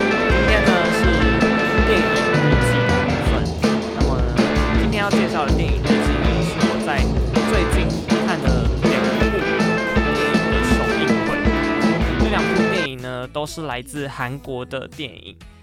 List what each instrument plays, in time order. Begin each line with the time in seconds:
Already playing: overdriven electric guitar D3 G3 B3 D4, transistor combo organ G4
0.11 overdriven electric guitar B3 D4, transistor combo organ A4, ride, tambourine
0.16 overdriven electric guitar G3
0.21 tambourine
0.29 overdriven electric guitar A2 E3 A3, transistor combo organ C5, kick, tambourine, crash
0.34 overdriven electric guitar C4 E4
0.47 overdriven electric guitar C4 E4, transistor combo organ D5, kick, ride, tambourine
0.53 overdriven electric guitar A3
0.57 tambourine
0.65 overdriven electric guitar A2 E3 A3 C4, snare, ride, tambourine
0.70 overdriven electric guitar E4
0.76 transistor combo organ C5, tambourine
0.85 ride, tambourine
0.94 transistor combo organ A4
1.03 transistor combo organ C5, kick, ride, tambourine
1.13 tambourine
1.20 overdriven electric guitar C4 E4, transistor combo organ A4, kick, ride, tambourine
1.26 overdriven electric guitar A3
1.39 overdriven electric guitar E3 A3 C4, transistor combo organ A4, snare, ride, tambourine
1.44 overdriven electric guitar E4
1.57 overdriven electric guitar F3 A3 D4, transistor combo organ A4, ride, tambourine
1.63 overdriven electric guitar D3
1.69 tambourine
1.75 overdriven electric guitar D3 F3, kick, snare, tambourine
1.80 overdriven electric guitar A3 D4
1.88 tambourine
1.95 overdriven electric guitar A3 D4, snare, tambourine
1.99 overdriven electric guitar F3
2.06 tambourine
2.13 overdriven electric guitar D3 F3 A3 D4, tambourine
2.25 tambourine
2.33 transistor combo organ B4, high tom, tambourine
2.51 overdriven electric guitar G2 D3 G3 B3, kick, mid tom, tambourine
2.55 overdriven electric guitar D4
2.61 tambourine
2.70 overdriven electric guitar B3 D4
2.75 overdriven electric guitar G3
2.80 tambourine
2.87 overdriven electric guitar D3 G3, floor tom, tambourine
2.92 overdriven electric guitar B3 D4
3.00 tambourine
3.06 overdriven electric guitar B3 D4, floor tom, tambourine
3.11 overdriven electric guitar G3
3.18 tambourine
3.25 overdriven electric guitar A2 E3, kick, open hi-hat, tambourine
3.36 overdriven electric guitar A2 E3, tambourine
3.45 tambourine
3.54 tambourine
3.63 overdriven electric guitar D3 A3, snare, open hi-hat, tambourine
3.82 tambourine
3.91 tambourine
4.00 overdriven electric guitar A2 E3, kick, open hi-hat, tambourine
4.10 tambourine
4.19 kick, tambourine
4.28 tambourine
4.36 overdriven electric guitar D3 A3 D4, snare, open hi-hat, tambourine
4.56 kick, tambourine
4.74 overdriven electric guitar A2 E3, kick, open hi-hat, tambourine
4.83 overdriven electric guitar A2 E3, tambourine
4.92 tambourine
5.02 tambourine
5.11 overdriven electric guitar D3 A3, snare, open hi-hat, tambourine
5.21 tambourine
5.30 tambourine
5.39 tambourine
5.48 overdriven electric guitar A2 E3, kick, open hi-hat, tambourine
5.59 tambourine
5.68 kick, tambourine
5.77 tambourine
5.85 overdriven electric guitar D3 A3 D4, open hi-hat, tambourine
5.90 snare
5.96 tambourine
6.04 kick, tambourine
6.22 overdriven electric guitar A2 E3, kick, tambourine, crash
6.32 overdriven electric guitar A2 E3, tambourine
6.42 tambourine
6.51 tambourine
6.59 overdriven electric guitar D3 A3, open hi-hat, tambourine
6.63 snare
6.71 tambourine
6.80 tambourine
6.89 tambourine
6.98 overdriven electric guitar A2 E3, kick, open hi-hat, tambourine
7.08 tambourine
7.17 kick, tambourine
7.26 tambourine
7.34 overdriven electric guitar D3 A3 D4, snare, open hi-hat, tambourine
7.45 tambourine
7.53 kick, tambourine
7.71 overdriven electric guitar A2 E3, kick, open hi-hat, tambourine
7.80 overdriven electric guitar A2 E3, tambourine
7.90 tambourine
8.09 overdriven electric guitar D3 A3, snare, open hi-hat, tambourine
8.28 tambourine
8.45 overdriven electric guitar A2 E3, kick, open hi-hat, tambourine
8.58 tambourine
8.65 kick, tambourine
8.77 tambourine
8.83 overdriven electric guitar E3 B3, snare, open hi-hat, tambourine
8.92 overdriven electric guitar C3 G3 C4, tambourine
9.04 snare, tambourine
9.11 overdriven electric guitar A2 E3, tambourine
9.20 transistor combo organ A4, kick, snare, crash, tambourine
9.39 overdriven electric guitar A2 E3 A3, transistor combo organ G4, tambourine
9.58 overdriven electric guitar A2 E3, transistor combo organ A4, snare, tambourine, crash
9.78 transistor combo organ C5, tambourine
9.96 transistor combo organ A4, muted overdriven electric guitar stroke, kick, snare, tambourine, crash
10.05 overdriven electric guitar D3 A3 D4
10.15 tambourine
10.33 overdriven electric guitar A2 E3, snare, tambourine, crash
10.43 overdriven electric guitar A2 E3
10.52 overdriven electric guitar A2 E3, transistor combo organ A4, kick, tambourine
10.60 overdriven electric guitar E3 B3
10.70 kick, snare, tambourine, crash
10.89 overdriven electric guitar A2 E3 A3, transistor combo organ G4, tambourine
11.08 overdriven electric guitar A2 E3, transistor combo organ E4, snare, tambourine, crash
11.26 transistor combo organ D4, tambourine
11.45 transistor combo organ E4, muted overdriven electric guitar stroke, kick, snare, tambourine, crash
11.53 overdriven electric guitar D3 A3 D4
11.64 tambourine
11.81 overdriven electric guitar A2 E3, snare, tambourine, crash
11.91 overdriven electric guitar A2 E3
12.00 overdriven electric guitar A2 E3, kick, tambourine
12.09 overdriven electric guitar E3 B3
12.20 kick, snare, tambourine, crash
12.36 overdriven electric guitar A2 E3 A3, transistor combo organ E4 G4, tambourine
12.56 overdriven electric guitar A2 E3, transistor combo organ A4, snare, tambourine, crash
12.75 transistor combo organ C5, tambourine